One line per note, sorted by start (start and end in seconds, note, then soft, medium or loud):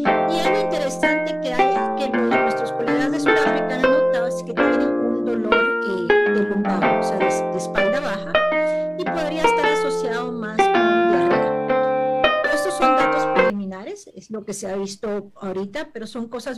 0.05 1.75 F2 medium
0.05 2.30 A3 soft
0.05 0.44 D#4 soft
0.05 0.45 G4 medium
0.05 0.45 C5 soft
0.45 1.03 D#4 soft
0.45 1.57 G4 soft
0.45 2.34 C5 soft
1.03 1.58 D#4 medium
1.59 2.14 G4 medium
1.76 2.14 A2 medium
2.14 2.32 A#2 medium
2.31 3.42 C3 medium
2.31 3.25 D#3 soft
2.31 3.42 D#4 soft
2.31 3.27 G4 soft
2.31 3.83 C5 soft
2.88 3.26 D3 medium
3.26 3.44 D#3 medium
3.26 3.83 A4 medium
3.45 4.57 F2 medium
3.45 4.56 A3 soft
3.45 4.56 D#4 medium
3.84 4.39 C5 loud
4.57 6.82 A#2 medium
4.57 6.80 A#3 soft
4.57 6.81 D4 soft
4.57 5.52 G#4 soft
4.57 6.84 C5 soft
5.52 6.08 A#4 medium
6.10 6.65 G#4 medium
6.26 6.64 G#2 medium
6.65 6.81 G2 medium
6.82 9.05 F2 medium
6.82 9.47 A3 soft
6.82 7.20 D#4 soft
6.82 7.20 G4 soft
6.82 7.21 C5 soft
7.20 8.51 D#4 soft
7.20 9.05 G4 soft
7.20 7.77 C5 soft
7.78 8.33 D5 medium
8.35 8.90 D#5 loud
8.52 9.05 D#4 medium
9.06 11.30 F2 medium
9.44 9.63 A#4 loud
9.64 10.57 A4 medium
10.59 10.76 G4 medium
10.74 11.13 A#2 medium
10.74 11.31 F4 medium
11.13 11.31 C3 medium
11.31 13.50 D3 medium
11.31 13.00 A3 soft
11.31 11.68 C4 soft
11.31 11.69 C5 soft
11.69 12.81 C4 soft
11.69 12.24 C5 soft
12.24 12.43 D#5 loud
12.44 13.38 D5 medium
12.82 13.50 C4 medium
13.00 13.36 D#3 medium
13.36 13.50 F#3 medium
13.36 13.50 C5 medium